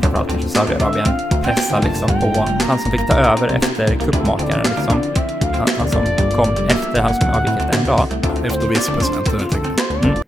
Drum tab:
HH |xxxxxxxxxxxxxxxx|xxxxxxxxxxxxxxxx|xxxxxxxxxxxxxxxx|xxxxxxxxxxxxxxox|
CP |----x-------x---|----x-------x---|----x-------x---|----x-------x---|
SD |----o-------o---|----o-------o---|----o-------o---|----o-------o---|
BD |o-----o-o-o---o-|o-------o-----o-|o-----o-o-o---o-|o-------o-----o-|

HH |xxxxxxxxxxxxxxxx|
CP |----x-------x---|
SD |----o-------o---|
BD |o-----o-o-o---o-|